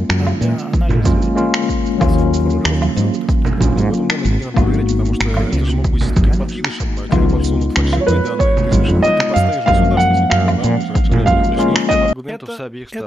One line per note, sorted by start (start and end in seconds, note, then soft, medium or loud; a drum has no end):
0.00 1.01 G#3 medium
0.00 1.02 A#3 medium
0.00 1.03 C#4 medium
0.00 1.03 F4 medium
0.09 0.32 F#2 medium
0.09 finger snap medium
0.09 shaker soft
0.27 high conga medium
0.27 low woodblock medium
0.27 shaker soft
0.41 0.53 A#2 medium
0.41 shaker medium
0.59 shaker soft
0.73 kick loud
0.73 shaker soft
0.89 1.05 A#2 medium
0.89 low conga medium
0.89 shaker soft
1.04 1.17 F#2 medium
1.04 1.33 G#3 medium
1.04 1.33 A#3 medium
1.04 1.34 C#4 medium
1.04 1.34 F4 medium
1.04 kick loud
1.04 high conga medium
1.04 shaker medium
1.22 shaker soft
1.35 1.97 G#3 medium
1.35 1.97 A#3 medium
1.35 1.97 C#4 medium
1.35 1.98 F4 medium
1.35 shaker soft
1.54 finger snap medium
1.69 kick medium
1.69 shaker medium
1.86 shaker soft
1.98 2.57 D#2 medium
1.98 3.56 F#3 medium
1.98 3.57 A#3 medium
1.98 3.57 C#4 medium
1.98 kick loud
1.98 high conga medium
1.98 low woodblock medium
1.98 shaker soft
2.02 3.58 F4 medium
2.18 shaker soft
2.34 shaker medium
2.50 shaker soft
2.64 2.87 D#2 medium
2.64 finger snap medium
2.64 shaker soft
2.81 high conga medium
2.81 low woodblock medium
2.81 shaker soft
2.96 3.08 G#2 medium
2.96 shaker medium
3.14 shaker soft
3.29 kick loud
3.29 shaker soft
3.45 low conga medium
3.45 shaker soft
3.59 3.72 A#1 medium
3.59 4.22 F#3 medium
3.59 4.23 A#3 medium
3.59 4.23 C#4 medium
3.59 4.23 F4 medium
3.59 kick medium
3.59 high conga loud
3.59 shaker medium
3.77 3.88 G#2 medium
3.77 shaker soft
3.94 shaker soft
4.10 finger snap medium
4.10 shaker soft
4.25 4.36 G#1 medium
4.25 shaker medium
4.42 shaker soft
4.54 5.12 G#1 medium
4.54 6.11 A#3 medium
4.54 6.12 B3 medium
4.54 6.13 D#4 medium
4.54 kick loud
4.54 high conga medium
4.54 low woodblock medium
4.54 shaker soft
4.58 6.14 F#4 medium
4.74 shaker soft
4.89 shaker medium
5.05 shaker soft
5.20 5.42 G#1 medium
5.20 finger snap medium
5.20 shaker soft
5.37 high conga medium
5.37 low woodblock medium
5.37 shaker soft
5.52 6.01 C#2 medium
5.52 shaker medium
5.69 shaker soft
5.84 kick loud
5.84 shaker soft
6.01 6.18 B1 medium
6.01 low conga medium
6.01 shaker soft
6.16 6.27 G#1 medium
6.16 kick loud
6.16 high conga medium
6.16 shaker medium
6.33 shaker soft
6.49 shaker soft
6.64 finger snap medium
6.64 shaker soft
6.80 kick medium
6.80 shaker medium
6.97 shaker soft
7.09 7.68 C#2 medium
7.09 8.67 G#3 medium
7.09 8.67 B3 medium
7.09 8.68 D#4 medium
7.09 kick loud
7.09 high conga medium
7.09 low woodblock medium
7.09 shaker soft
7.14 8.69 F4 medium
7.29 shaker soft
7.44 shaker medium
7.61 shaker soft
7.76 7.98 C#2 medium
7.76 finger snap medium
7.76 shaker soft
7.93 high conga medium
7.93 low woodblock medium
7.93 shaker soft
8.01 8.08 C#5 medium
8.07 8.19 F2 medium
8.07 8.37 B4 medium
8.07 shaker medium
8.25 shaker soft
8.39 8.99 C#5 medium
8.39 kick loud
8.39 shaker soft
8.57 low conga medium
8.57 shaker soft
8.71 8.83 G#1 medium
8.71 9.33 G#3 medium
8.71 9.34 B3 medium
8.71 9.34 D#4 medium
8.71 9.34 F4 medium
8.71 kick medium
8.71 high conga medium
8.71 shaker medium
8.88 8.99 F2 medium
8.88 shaker soft
9.03 9.33 D#5 loud
9.03 shaker soft
9.20 finger snap medium
9.20 shaker soft
9.34 9.47 F#2 medium
9.34 9.64 F5 loud
9.34 shaker medium
9.53 shaker soft
9.66 10.24 F#2 medium
9.66 11.23 G#3 medium
9.66 11.23 A#3 medium
9.66 11.24 C#4 medium
9.66 10.00 F5 loud
9.66 kick loud
9.66 high conga medium
9.66 low woodblock medium
9.66 shaker soft
9.70 11.25 F3 medium
9.85 shaker soft
9.97 10.31 F#5 loud
9.97 shaker medium
10.17 shaker soft
10.30 10.53 F#2 medium
10.30 11.24 F5 loud
10.30 finger snap medium
10.30 shaker soft
10.48 high conga medium
10.48 low woodblock medium
10.48 shaker soft
10.64 10.75 A#2 medium
10.64 shaker medium
10.80 shaker soft
10.95 kick loud
10.95 shaker soft
11.11 11.27 A#2 medium
11.11 low conga medium
11.11 shaker soft
11.26 11.38 F#2 medium
11.26 11.55 G#3 medium
11.26 11.55 A#3 medium
11.26 11.56 C#4 medium
11.26 11.56 F4 medium
11.26 11.92 F5 loud
11.26 kick medium
11.26 high conga medium
11.26 shaker medium
11.44 shaker soft
11.58 12.13 G#3 medium
11.58 12.13 A#3 medium
11.58 12.13 C#4 medium
11.58 12.13 F4 medium
11.58 shaker soft
11.76 finger snap medium
11.76 shaker soft
11.89 12.13 D#5 loud
11.89 kick medium
11.89 shaker medium
12.08 shaker soft